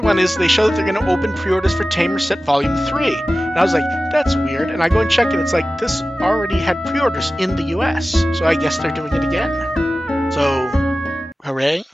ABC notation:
X:1
M:5/8
L:1/16
Q:1/4=93
K:C#m
V:1 name="Oboe"
c2 B2 A2 B3 c | d4 z2 e3 d | f6 e3 z | c2 d2 e4 d2 |
e8 z2 | c2 d2 e2 d4 | B2 A2 G2 c3 z |]
V:2 name="Nylon-string guitar"
E2 C2 D2 C2 D2 | E2 C2 D2 C2 D2 | E2 C2 D2 C2 D2 | E2 C2 D,2 C2 D2 |
E2 C2 D,2 C2 D2 | E2 C2 D,2 C2 D2 | E2 C2 D2 C2 D2 |]
V:3 name="Upright bass" clef=bass
E,,6 E,,4 | E,,6 B,,,4 | E,,6 E,,4 | E,,6 B,,,4 |
E,,6 E,,4 | E,,6 B,,,4 | E,,6 E,,4 |]